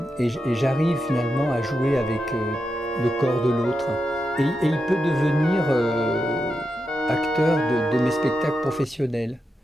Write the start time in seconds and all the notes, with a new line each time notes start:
Already playing: D3 A4 E5
0.32 A#2 D#4 A#4 D#5 C#6
1.10 C#5
1.45 A2 F4 C5 C6
1.84 C#5
2.19 C5
2.54 A#2 A#4 C#5
3.28 D#5
3.63 C#3 C#5 F5 A#5
4.37 A#5
4.71 D#3 F#4 C5 G#5 A#5
5.44 F#5
5.79 D3 F4 F5 A#5
6.14 F#5
6.50 F5
6.85 D#3 D#4 A#4 F#5 A#5
7.57 G#5
7.90 F#4 A#5 D#6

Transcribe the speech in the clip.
j'arrive finalement à jouer avec euh, le corps de l'autre. Et, il peut devenir euh, acteur de, mes spectacles professionnels.